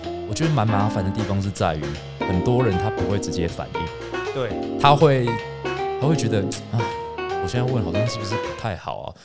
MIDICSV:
0, 0, Header, 1, 5, 480
1, 0, Start_track
1, 0, Tempo, 382166
1, 36, Time_signature, 4, 2, 24, 8
1, 10847, End_track
2, 0, Start_track
2, 0, Title_t, "Hollow-body jazz guitar"
2, 0, Program_c, 0, 26
2, 858, Note_on_c, 0, 56, 53
2, 868, Note_on_c, 0, 60, 50
2, 869, Note_on_c, 0, 62, 61
2, 1458, Note_off_c, 0, 56, 0
2, 1463, Note_off_c, 0, 60, 0
2, 1463, Note_off_c, 0, 62, 0
2, 2782, Note_on_c, 0, 70, 83
2, 3221, Note_off_c, 0, 70, 0
2, 3261, Note_on_c, 0, 66, 70
2, 3408, Note_off_c, 0, 66, 0
2, 3427, Note_on_c, 0, 67, 68
2, 3728, Note_off_c, 0, 67, 0
2, 4709, Note_on_c, 0, 70, 85
2, 5145, Note_off_c, 0, 70, 0
2, 5199, Note_on_c, 0, 66, 74
2, 5357, Note_off_c, 0, 66, 0
2, 5357, Note_on_c, 0, 68, 71
2, 5653, Note_off_c, 0, 68, 0
2, 6623, Note_on_c, 0, 70, 90
2, 7061, Note_off_c, 0, 70, 0
2, 7099, Note_on_c, 0, 66, 84
2, 7248, Note_off_c, 0, 66, 0
2, 7267, Note_on_c, 0, 67, 68
2, 7567, Note_off_c, 0, 67, 0
2, 8538, Note_on_c, 0, 70, 91
2, 8977, Note_off_c, 0, 70, 0
2, 9020, Note_on_c, 0, 66, 77
2, 9191, Note_off_c, 0, 66, 0
2, 9191, Note_on_c, 0, 67, 80
2, 9374, Note_off_c, 0, 67, 0
2, 9978, Note_on_c, 0, 75, 82
2, 10124, Note_off_c, 0, 75, 0
2, 10141, Note_on_c, 0, 73, 82
2, 10440, Note_off_c, 0, 73, 0
2, 10449, Note_on_c, 0, 71, 81
2, 10619, Note_off_c, 0, 71, 0
2, 10619, Note_on_c, 0, 72, 95
2, 10847, Note_off_c, 0, 72, 0
2, 10847, End_track
3, 0, Start_track
3, 0, Title_t, "Tonewheel organ"
3, 0, Program_c, 1, 16
3, 75, Note_on_c, 1, 65, 79
3, 356, Note_off_c, 1, 65, 0
3, 391, Note_on_c, 1, 63, 67
3, 859, Note_on_c, 1, 62, 68
3, 870, Note_off_c, 1, 63, 0
3, 1761, Note_off_c, 1, 62, 0
3, 2763, Note_on_c, 1, 58, 57
3, 2763, Note_on_c, 1, 61, 55
3, 2768, Note_on_c, 1, 63, 52
3, 2773, Note_on_c, 1, 65, 52
3, 2775, Note_on_c, 1, 67, 71
3, 3372, Note_off_c, 1, 58, 0
3, 3372, Note_off_c, 1, 61, 0
3, 3375, Note_off_c, 1, 63, 0
3, 3378, Note_off_c, 1, 65, 0
3, 3378, Note_off_c, 1, 67, 0
3, 3730, Note_on_c, 1, 63, 60
3, 3731, Note_on_c, 1, 60, 63
3, 3732, Note_on_c, 1, 58, 67
3, 3734, Note_on_c, 1, 66, 67
3, 3738, Note_on_c, 1, 70, 69
3, 4336, Note_off_c, 1, 63, 0
3, 4337, Note_off_c, 1, 58, 0
3, 4337, Note_off_c, 1, 60, 0
3, 4339, Note_off_c, 1, 66, 0
3, 4340, Note_off_c, 1, 70, 0
3, 5650, Note_on_c, 1, 61, 60
3, 5650, Note_on_c, 1, 63, 63
3, 5653, Note_on_c, 1, 58, 63
3, 5657, Note_on_c, 1, 65, 62
3, 5658, Note_on_c, 1, 67, 66
3, 6256, Note_off_c, 1, 61, 0
3, 6256, Note_off_c, 1, 63, 0
3, 6258, Note_off_c, 1, 58, 0
3, 6260, Note_off_c, 1, 65, 0
3, 6261, Note_off_c, 1, 67, 0
3, 7576, Note_on_c, 1, 58, 65
3, 7578, Note_on_c, 1, 60, 53
3, 7581, Note_on_c, 1, 61, 56
3, 7583, Note_on_c, 1, 68, 69
3, 7585, Note_on_c, 1, 65, 54
3, 8178, Note_off_c, 1, 58, 0
3, 8179, Note_off_c, 1, 60, 0
3, 8180, Note_off_c, 1, 61, 0
3, 8181, Note_off_c, 1, 68, 0
3, 8182, Note_off_c, 1, 65, 0
3, 9489, Note_on_c, 1, 58, 68
3, 9489, Note_on_c, 1, 60, 61
3, 9492, Note_on_c, 1, 63, 57
3, 9494, Note_on_c, 1, 66, 57
3, 9497, Note_on_c, 1, 68, 70
3, 10091, Note_off_c, 1, 58, 0
3, 10091, Note_off_c, 1, 60, 0
3, 10093, Note_off_c, 1, 63, 0
3, 10094, Note_off_c, 1, 66, 0
3, 10095, Note_off_c, 1, 68, 0
3, 10847, End_track
4, 0, Start_track
4, 0, Title_t, "Tonewheel organ"
4, 0, Program_c, 2, 16
4, 40, Note_on_c, 2, 41, 91
4, 953, Note_off_c, 2, 41, 0
4, 1000, Note_on_c, 2, 34, 72
4, 1914, Note_off_c, 2, 34, 0
4, 1964, Note_on_c, 2, 39, 87
4, 2118, Note_on_c, 2, 37, 51
4, 2119, Note_off_c, 2, 39, 0
4, 2275, Note_on_c, 2, 34, 55
4, 2281, Note_off_c, 2, 37, 0
4, 2428, Note_off_c, 2, 34, 0
4, 2440, Note_on_c, 2, 37, 90
4, 2740, Note_off_c, 2, 37, 0
4, 2762, Note_on_c, 2, 37, 39
4, 2842, Note_off_c, 2, 37, 0
4, 2921, Note_on_c, 2, 36, 79
4, 3389, Note_off_c, 2, 36, 0
4, 3408, Note_on_c, 2, 34, 86
4, 3873, Note_off_c, 2, 34, 0
4, 3885, Note_on_c, 2, 32, 85
4, 4351, Note_off_c, 2, 32, 0
4, 4367, Note_on_c, 2, 36, 85
4, 4832, Note_off_c, 2, 36, 0
4, 4851, Note_on_c, 2, 34, 86
4, 5315, Note_off_c, 2, 34, 0
4, 5331, Note_on_c, 2, 32, 83
4, 5795, Note_off_c, 2, 32, 0
4, 5811, Note_on_c, 2, 31, 93
4, 6274, Note_off_c, 2, 31, 0
4, 6283, Note_on_c, 2, 34, 82
4, 6750, Note_off_c, 2, 34, 0
4, 6763, Note_on_c, 2, 37, 76
4, 7230, Note_off_c, 2, 37, 0
4, 7238, Note_on_c, 2, 39, 89
4, 7707, Note_off_c, 2, 39, 0
4, 7720, Note_on_c, 2, 46, 88
4, 8187, Note_off_c, 2, 46, 0
4, 8196, Note_on_c, 2, 44, 86
4, 8665, Note_off_c, 2, 44, 0
4, 8685, Note_on_c, 2, 39, 80
4, 9149, Note_off_c, 2, 39, 0
4, 9160, Note_on_c, 2, 41, 86
4, 9626, Note_off_c, 2, 41, 0
4, 9638, Note_on_c, 2, 44, 86
4, 10104, Note_off_c, 2, 44, 0
4, 10117, Note_on_c, 2, 42, 86
4, 10582, Note_off_c, 2, 42, 0
4, 10595, Note_on_c, 2, 39, 83
4, 10847, Note_off_c, 2, 39, 0
4, 10847, End_track
5, 0, Start_track
5, 0, Title_t, "Drums"
5, 41, Note_on_c, 9, 36, 31
5, 44, Note_on_c, 9, 51, 54
5, 166, Note_off_c, 9, 36, 0
5, 169, Note_off_c, 9, 51, 0
5, 527, Note_on_c, 9, 44, 59
5, 527, Note_on_c, 9, 51, 55
5, 528, Note_on_c, 9, 38, 65
5, 653, Note_off_c, 9, 44, 0
5, 653, Note_off_c, 9, 51, 0
5, 654, Note_off_c, 9, 38, 0
5, 842, Note_on_c, 9, 51, 39
5, 967, Note_off_c, 9, 51, 0
5, 1000, Note_on_c, 9, 51, 63
5, 1001, Note_on_c, 9, 36, 30
5, 1126, Note_off_c, 9, 51, 0
5, 1127, Note_off_c, 9, 36, 0
5, 1488, Note_on_c, 9, 44, 47
5, 1488, Note_on_c, 9, 51, 57
5, 1490, Note_on_c, 9, 38, 55
5, 1614, Note_off_c, 9, 44, 0
5, 1614, Note_off_c, 9, 51, 0
5, 1615, Note_off_c, 9, 38, 0
5, 1800, Note_on_c, 9, 51, 41
5, 1925, Note_off_c, 9, 51, 0
5, 1961, Note_on_c, 9, 36, 22
5, 1961, Note_on_c, 9, 51, 55
5, 2086, Note_off_c, 9, 51, 0
5, 2087, Note_off_c, 9, 36, 0
5, 2284, Note_on_c, 9, 38, 49
5, 2410, Note_off_c, 9, 38, 0
5, 2444, Note_on_c, 9, 36, 23
5, 2444, Note_on_c, 9, 44, 47
5, 2444, Note_on_c, 9, 51, 70
5, 2570, Note_off_c, 9, 36, 0
5, 2570, Note_off_c, 9, 44, 0
5, 2570, Note_off_c, 9, 51, 0
5, 2766, Note_on_c, 9, 51, 36
5, 2891, Note_off_c, 9, 51, 0
5, 2924, Note_on_c, 9, 51, 53
5, 2925, Note_on_c, 9, 36, 22
5, 3050, Note_off_c, 9, 36, 0
5, 3050, Note_off_c, 9, 51, 0
5, 3406, Note_on_c, 9, 36, 20
5, 3406, Note_on_c, 9, 44, 43
5, 3406, Note_on_c, 9, 51, 52
5, 3531, Note_off_c, 9, 36, 0
5, 3532, Note_off_c, 9, 44, 0
5, 3532, Note_off_c, 9, 51, 0
5, 3732, Note_on_c, 9, 51, 43
5, 3733, Note_on_c, 9, 38, 38
5, 3857, Note_off_c, 9, 51, 0
5, 3858, Note_off_c, 9, 38, 0
5, 3888, Note_on_c, 9, 36, 23
5, 3892, Note_on_c, 9, 51, 51
5, 4014, Note_off_c, 9, 36, 0
5, 4017, Note_off_c, 9, 51, 0
5, 4369, Note_on_c, 9, 36, 22
5, 4373, Note_on_c, 9, 44, 48
5, 4373, Note_on_c, 9, 51, 63
5, 4494, Note_off_c, 9, 36, 0
5, 4498, Note_off_c, 9, 44, 0
5, 4498, Note_off_c, 9, 51, 0
5, 4698, Note_on_c, 9, 51, 43
5, 4823, Note_off_c, 9, 51, 0
5, 4851, Note_on_c, 9, 36, 21
5, 4856, Note_on_c, 9, 51, 59
5, 4977, Note_off_c, 9, 36, 0
5, 4981, Note_off_c, 9, 51, 0
5, 5022, Note_on_c, 9, 38, 28
5, 5148, Note_off_c, 9, 38, 0
5, 5178, Note_on_c, 9, 38, 41
5, 5304, Note_off_c, 9, 38, 0
5, 5329, Note_on_c, 9, 36, 18
5, 5332, Note_on_c, 9, 44, 44
5, 5332, Note_on_c, 9, 51, 62
5, 5455, Note_off_c, 9, 36, 0
5, 5458, Note_off_c, 9, 44, 0
5, 5458, Note_off_c, 9, 51, 0
5, 5649, Note_on_c, 9, 36, 47
5, 5656, Note_on_c, 9, 51, 47
5, 5775, Note_off_c, 9, 36, 0
5, 5781, Note_off_c, 9, 51, 0
5, 5808, Note_on_c, 9, 51, 49
5, 5809, Note_on_c, 9, 36, 21
5, 5934, Note_off_c, 9, 36, 0
5, 5934, Note_off_c, 9, 51, 0
5, 6283, Note_on_c, 9, 44, 51
5, 6283, Note_on_c, 9, 51, 70
5, 6285, Note_on_c, 9, 36, 19
5, 6409, Note_off_c, 9, 44, 0
5, 6409, Note_off_c, 9, 51, 0
5, 6410, Note_off_c, 9, 36, 0
5, 6764, Note_on_c, 9, 36, 17
5, 6766, Note_on_c, 9, 51, 62
5, 6890, Note_off_c, 9, 36, 0
5, 6891, Note_off_c, 9, 51, 0
5, 7087, Note_on_c, 9, 38, 47
5, 7213, Note_off_c, 9, 38, 0
5, 7240, Note_on_c, 9, 44, 45
5, 7240, Note_on_c, 9, 51, 59
5, 7243, Note_on_c, 9, 36, 21
5, 7366, Note_off_c, 9, 44, 0
5, 7366, Note_off_c, 9, 51, 0
5, 7368, Note_off_c, 9, 36, 0
5, 7555, Note_on_c, 9, 51, 44
5, 7681, Note_off_c, 9, 51, 0
5, 7719, Note_on_c, 9, 51, 59
5, 7720, Note_on_c, 9, 36, 25
5, 7844, Note_off_c, 9, 51, 0
5, 7846, Note_off_c, 9, 36, 0
5, 8196, Note_on_c, 9, 44, 50
5, 8196, Note_on_c, 9, 51, 63
5, 8202, Note_on_c, 9, 36, 17
5, 8321, Note_off_c, 9, 44, 0
5, 8321, Note_off_c, 9, 51, 0
5, 8327, Note_off_c, 9, 36, 0
5, 8520, Note_on_c, 9, 51, 43
5, 8521, Note_on_c, 9, 38, 38
5, 8646, Note_off_c, 9, 51, 0
5, 8647, Note_off_c, 9, 38, 0
5, 8679, Note_on_c, 9, 51, 61
5, 8682, Note_on_c, 9, 36, 18
5, 8805, Note_off_c, 9, 51, 0
5, 8807, Note_off_c, 9, 36, 0
5, 9159, Note_on_c, 9, 44, 41
5, 9159, Note_on_c, 9, 51, 57
5, 9161, Note_on_c, 9, 36, 21
5, 9284, Note_off_c, 9, 44, 0
5, 9284, Note_off_c, 9, 51, 0
5, 9286, Note_off_c, 9, 36, 0
5, 9482, Note_on_c, 9, 51, 44
5, 9607, Note_off_c, 9, 51, 0
5, 9641, Note_on_c, 9, 36, 25
5, 9643, Note_on_c, 9, 51, 58
5, 9766, Note_off_c, 9, 36, 0
5, 9768, Note_off_c, 9, 51, 0
5, 9965, Note_on_c, 9, 38, 37
5, 10090, Note_off_c, 9, 38, 0
5, 10119, Note_on_c, 9, 36, 23
5, 10121, Note_on_c, 9, 44, 50
5, 10121, Note_on_c, 9, 51, 68
5, 10244, Note_off_c, 9, 36, 0
5, 10247, Note_off_c, 9, 44, 0
5, 10247, Note_off_c, 9, 51, 0
5, 10281, Note_on_c, 9, 38, 30
5, 10407, Note_off_c, 9, 38, 0
5, 10428, Note_on_c, 9, 51, 45
5, 10435, Note_on_c, 9, 38, 42
5, 10554, Note_off_c, 9, 51, 0
5, 10561, Note_off_c, 9, 38, 0
5, 10591, Note_on_c, 9, 51, 62
5, 10592, Note_on_c, 9, 38, 39
5, 10595, Note_on_c, 9, 36, 19
5, 10716, Note_off_c, 9, 51, 0
5, 10717, Note_off_c, 9, 38, 0
5, 10720, Note_off_c, 9, 36, 0
5, 10847, End_track
0, 0, End_of_file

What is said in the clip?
我觉得蛮麻烦的地方是在于，很多人他不会直接反应，对他会他会觉得啊，我现在问好像是不是不太好啊？